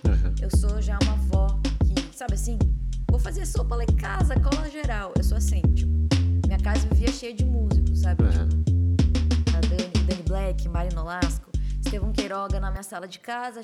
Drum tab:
HH |x-x-x-x-xxx-xxx-|x-x-x-x-xxx-xxx-|x-x-x-x-xxx-xxx-|xxx-xxx-xxx-xxx-|
SD |------o---o-o---|------------o---|------o---o-o---|--------oooooooo|
BD |o--o----o--o----|o--o----o-oo----|o--o----o--o----|o--o----o-------|

HH |x-x-x-x-xxx-xxx-|
SD |------o---o-o---|
BD |----------------|